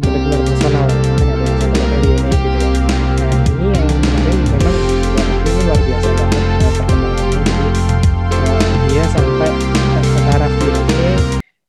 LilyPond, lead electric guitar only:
\new Staff \with { instrumentName = "Lead electric guitar" } { \time 4/4 \key f \major \tempo 4 = 105 g'4. a'4. bes'8. r16 | g'8. r4. r16 d'4. | g'4. a'4. a'8. r16 | g'8. r4. r16 a'4. |
g'4. a'4. bes'8. r16 | }